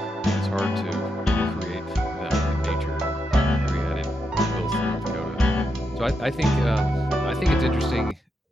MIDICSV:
0, 0, Header, 1, 6, 480
1, 0, Start_track
1, 0, Tempo, 688073
1, 2321, Time_signature, 12, 3, 24, 8
1, 5656, End_track
2, 0, Start_track
2, 0, Title_t, "Tonewheel organ"
2, 0, Program_c, 0, 16
2, 0, Note_on_c, 0, 61, 65
2, 0, Note_on_c, 0, 64, 65
2, 0, Note_on_c, 0, 67, 63
2, 0, Note_on_c, 0, 71, 66
2, 2286, Note_off_c, 0, 67, 0
2, 2287, Note_off_c, 0, 64, 0
2, 2290, Note_off_c, 0, 61, 0
2, 2291, Note_off_c, 0, 71, 0
2, 2324, Note_on_c, 0, 80, 65
2, 2325, Note_on_c, 0, 65, 58
2, 2329, Note_on_c, 0, 74, 64
2, 2331, Note_on_c, 0, 59, 65
2, 2542, Note_off_c, 0, 59, 0
2, 2548, Note_on_c, 0, 64, 66
2, 2550, Note_on_c, 0, 59, 62
2, 2552, Note_on_c, 0, 55, 64
2, 2555, Note_on_c, 0, 49, 68
2, 2563, Note_off_c, 0, 65, 0
2, 2563, Note_off_c, 0, 80, 0
2, 2565, Note_off_c, 0, 74, 0
2, 5167, Note_off_c, 0, 64, 0
2, 5168, Note_off_c, 0, 59, 0
2, 5169, Note_off_c, 0, 55, 0
2, 5171, Note_off_c, 0, 49, 0
2, 5211, Note_on_c, 0, 60, 70
2, 5211, Note_on_c, 0, 64, 69
2, 5212, Note_on_c, 0, 66, 70
2, 5213, Note_on_c, 0, 69, 69
2, 5656, Note_off_c, 0, 60, 0
2, 5656, Note_off_c, 0, 64, 0
2, 5656, Note_off_c, 0, 66, 0
2, 5656, Note_off_c, 0, 69, 0
2, 5656, End_track
3, 0, Start_track
3, 0, Title_t, "Upright piano"
3, 0, Program_c, 1, 0
3, 0, Note_on_c, 1, 49, 45
3, 0, Note_on_c, 1, 55, 39
3, 0, Note_on_c, 1, 59, 46
3, 0, Note_on_c, 1, 81, 66
3, 128, Note_off_c, 1, 49, 0
3, 129, Note_off_c, 1, 55, 0
3, 134, Note_off_c, 1, 59, 0
3, 644, Note_on_c, 1, 49, 35
3, 644, Note_on_c, 1, 55, 32
3, 651, Note_on_c, 1, 59, 41
3, 859, Note_off_c, 1, 49, 0
3, 859, Note_off_c, 1, 55, 0
3, 863, Note_off_c, 1, 59, 0
3, 1341, Note_off_c, 1, 81, 0
3, 1377, Note_on_c, 1, 78, 70
3, 1602, Note_off_c, 1, 78, 0
3, 1618, Note_on_c, 1, 76, 66
3, 1843, Note_off_c, 1, 76, 0
3, 1869, Note_on_c, 1, 71, 65
3, 2088, Note_off_c, 1, 71, 0
3, 2102, Note_on_c, 1, 76, 75
3, 2308, Note_on_c, 1, 75, 55
3, 2317, Note_on_c, 1, 49, 43
3, 2321, Note_on_c, 1, 55, 38
3, 2322, Note_off_c, 1, 76, 0
3, 2327, Note_on_c, 1, 59, 44
3, 2333, Note_off_c, 1, 75, 0
3, 2333, Note_on_c, 1, 76, 72
3, 2792, Note_off_c, 1, 76, 0
3, 3011, Note_off_c, 1, 49, 0
3, 3013, Note_off_c, 1, 55, 0
3, 3015, Note_on_c, 1, 82, 62
3, 3016, Note_off_c, 1, 59, 0
3, 3043, Note_off_c, 1, 82, 0
3, 3049, Note_on_c, 1, 83, 93
3, 3519, Note_on_c, 1, 49, 37
3, 3520, Note_on_c, 1, 55, 34
3, 3524, Note_on_c, 1, 59, 43
3, 3735, Note_off_c, 1, 49, 0
3, 3736, Note_off_c, 1, 55, 0
3, 3739, Note_off_c, 1, 59, 0
3, 4456, Note_off_c, 1, 83, 0
3, 4487, Note_on_c, 1, 81, 65
3, 4717, Note_off_c, 1, 81, 0
3, 4731, Note_on_c, 1, 78, 72
3, 4959, Note_off_c, 1, 78, 0
3, 4959, Note_on_c, 1, 66, 70
3, 4968, Note_on_c, 1, 74, 82
3, 5190, Note_on_c, 1, 52, 45
3, 5193, Note_on_c, 1, 54, 38
3, 5199, Note_on_c, 1, 60, 46
3, 5514, Note_off_c, 1, 52, 0
3, 5516, Note_off_c, 1, 54, 0
3, 5519, Note_off_c, 1, 60, 0
3, 5656, Note_off_c, 1, 66, 0
3, 5656, Note_off_c, 1, 74, 0
3, 5656, End_track
4, 0, Start_track
4, 0, Title_t, "Clean electric guitar"
4, 0, Program_c, 2, 27
4, 170, Note_on_c, 2, 61, 51
4, 176, Note_on_c, 2, 59, 44
4, 187, Note_on_c, 2, 55, 39
4, 311, Note_off_c, 2, 61, 0
4, 314, Note_off_c, 2, 59, 0
4, 319, Note_off_c, 2, 55, 0
4, 402, Note_on_c, 2, 45, 54
4, 411, Note_on_c, 2, 55, 53
4, 420, Note_on_c, 2, 59, 54
4, 426, Note_on_c, 2, 61, 63
4, 546, Note_off_c, 2, 45, 0
4, 551, Note_off_c, 2, 55, 0
4, 555, Note_off_c, 2, 59, 0
4, 559, Note_off_c, 2, 61, 0
4, 883, Note_on_c, 2, 45, 80
4, 885, Note_on_c, 2, 55, 89
4, 890, Note_on_c, 2, 59, 98
4, 896, Note_on_c, 2, 61, 82
4, 1026, Note_off_c, 2, 45, 0
4, 1028, Note_off_c, 2, 55, 0
4, 1030, Note_off_c, 2, 59, 0
4, 1033, Note_off_c, 2, 61, 0
4, 1605, Note_on_c, 2, 61, 46
4, 1616, Note_on_c, 2, 59, 42
4, 1631, Note_on_c, 2, 55, 39
4, 1747, Note_off_c, 2, 61, 0
4, 1753, Note_off_c, 2, 59, 0
4, 1760, Note_off_c, 2, 55, 0
4, 2330, Note_on_c, 2, 45, 71
4, 2340, Note_on_c, 2, 55, 74
4, 2342, Note_on_c, 2, 59, 70
4, 2353, Note_on_c, 2, 61, 88
4, 2469, Note_off_c, 2, 45, 0
4, 2474, Note_off_c, 2, 55, 0
4, 2476, Note_off_c, 2, 59, 0
4, 2481, Note_off_c, 2, 61, 0
4, 3053, Note_on_c, 2, 61, 51
4, 3065, Note_on_c, 2, 59, 46
4, 3069, Note_on_c, 2, 55, 42
4, 3191, Note_off_c, 2, 61, 0
4, 3197, Note_off_c, 2, 59, 0
4, 3199, Note_off_c, 2, 55, 0
4, 3292, Note_on_c, 2, 55, 59
4, 3294, Note_on_c, 2, 45, 57
4, 3308, Note_on_c, 2, 59, 60
4, 3308, Note_on_c, 2, 61, 69
4, 3430, Note_off_c, 2, 55, 0
4, 3431, Note_off_c, 2, 45, 0
4, 3438, Note_off_c, 2, 59, 0
4, 3438, Note_off_c, 2, 61, 0
4, 3756, Note_on_c, 2, 45, 86
4, 3759, Note_on_c, 2, 55, 81
4, 3769, Note_on_c, 2, 59, 90
4, 3773, Note_on_c, 2, 61, 95
4, 3902, Note_off_c, 2, 45, 0
4, 3904, Note_off_c, 2, 55, 0
4, 3908, Note_off_c, 2, 59, 0
4, 3911, Note_off_c, 2, 61, 0
4, 4486, Note_on_c, 2, 61, 50
4, 4502, Note_on_c, 2, 59, 44
4, 4508, Note_on_c, 2, 55, 43
4, 4627, Note_off_c, 2, 61, 0
4, 4635, Note_off_c, 2, 59, 0
4, 4638, Note_off_c, 2, 55, 0
4, 5205, Note_on_c, 2, 50, 66
4, 5208, Note_on_c, 2, 54, 76
4, 5214, Note_on_c, 2, 60, 75
4, 5220, Note_on_c, 2, 64, 91
4, 5347, Note_off_c, 2, 50, 0
4, 5348, Note_off_c, 2, 54, 0
4, 5351, Note_off_c, 2, 60, 0
4, 5354, Note_off_c, 2, 64, 0
4, 5656, End_track
5, 0, Start_track
5, 0, Title_t, "Fingered electric bass"
5, 0, Program_c, 3, 33
5, 0, Note_on_c, 3, 45, 75
5, 143, Note_off_c, 3, 45, 0
5, 168, Note_on_c, 3, 43, 88
5, 863, Note_off_c, 3, 43, 0
5, 886, Note_on_c, 3, 40, 71
5, 1582, Note_off_c, 3, 40, 0
5, 1606, Note_on_c, 3, 38, 83
5, 2302, Note_off_c, 3, 38, 0
5, 2321, Note_on_c, 3, 37, 83
5, 3019, Note_off_c, 3, 37, 0
5, 3031, Note_on_c, 3, 33, 86
5, 3734, Note_off_c, 3, 33, 0
5, 3769, Note_on_c, 3, 35, 79
5, 4463, Note_off_c, 3, 35, 0
5, 4474, Note_on_c, 3, 37, 87
5, 5175, Note_off_c, 3, 37, 0
5, 5208, Note_on_c, 3, 38, 83
5, 5656, Note_off_c, 3, 38, 0
5, 5656, End_track
6, 0, Start_track
6, 0, Title_t, "Drums"
6, 167, Note_on_c, 9, 51, 76
6, 183, Note_on_c, 9, 38, 98
6, 236, Note_off_c, 9, 51, 0
6, 252, Note_off_c, 9, 38, 0
6, 407, Note_on_c, 9, 51, 62
6, 477, Note_off_c, 9, 51, 0
6, 642, Note_on_c, 9, 51, 55
6, 712, Note_off_c, 9, 51, 0
6, 886, Note_on_c, 9, 36, 106
6, 888, Note_on_c, 9, 51, 73
6, 956, Note_off_c, 9, 36, 0
6, 958, Note_off_c, 9, 51, 0
6, 1126, Note_on_c, 9, 51, 64
6, 1196, Note_off_c, 9, 51, 0
6, 1363, Note_on_c, 9, 51, 59
6, 1365, Note_on_c, 9, 36, 74
6, 1432, Note_off_c, 9, 51, 0
6, 1435, Note_off_c, 9, 36, 0
6, 1610, Note_on_c, 9, 51, 82
6, 1626, Note_on_c, 9, 38, 94
6, 1679, Note_off_c, 9, 51, 0
6, 1696, Note_off_c, 9, 38, 0
6, 1842, Note_on_c, 9, 51, 62
6, 1912, Note_off_c, 9, 51, 0
6, 2089, Note_on_c, 9, 51, 52
6, 2159, Note_off_c, 9, 51, 0
6, 2325, Note_on_c, 9, 36, 99
6, 2326, Note_on_c, 9, 51, 77
6, 2395, Note_off_c, 9, 36, 0
6, 2396, Note_off_c, 9, 51, 0
6, 2567, Note_on_c, 9, 51, 62
6, 2637, Note_off_c, 9, 51, 0
6, 2815, Note_on_c, 9, 51, 58
6, 2885, Note_off_c, 9, 51, 0
6, 3048, Note_on_c, 9, 51, 75
6, 3064, Note_on_c, 9, 38, 101
6, 3118, Note_off_c, 9, 51, 0
6, 3134, Note_off_c, 9, 38, 0
6, 3291, Note_on_c, 9, 51, 58
6, 3361, Note_off_c, 9, 51, 0
6, 3532, Note_on_c, 9, 51, 56
6, 3602, Note_off_c, 9, 51, 0
6, 3767, Note_on_c, 9, 36, 106
6, 3771, Note_on_c, 9, 51, 76
6, 3837, Note_off_c, 9, 36, 0
6, 3841, Note_off_c, 9, 51, 0
6, 4012, Note_on_c, 9, 51, 58
6, 4081, Note_off_c, 9, 51, 0
6, 4245, Note_on_c, 9, 36, 68
6, 4248, Note_on_c, 9, 51, 56
6, 4315, Note_off_c, 9, 36, 0
6, 4318, Note_off_c, 9, 51, 0
6, 4479, Note_on_c, 9, 51, 75
6, 4495, Note_on_c, 9, 38, 102
6, 4548, Note_off_c, 9, 51, 0
6, 4564, Note_off_c, 9, 38, 0
6, 4721, Note_on_c, 9, 51, 56
6, 4791, Note_off_c, 9, 51, 0
6, 4961, Note_on_c, 9, 51, 58
6, 5031, Note_off_c, 9, 51, 0
6, 5203, Note_on_c, 9, 51, 78
6, 5204, Note_on_c, 9, 36, 102
6, 5273, Note_off_c, 9, 51, 0
6, 5274, Note_off_c, 9, 36, 0
6, 5447, Note_on_c, 9, 51, 68
6, 5517, Note_off_c, 9, 51, 0
6, 5656, End_track
0, 0, End_of_file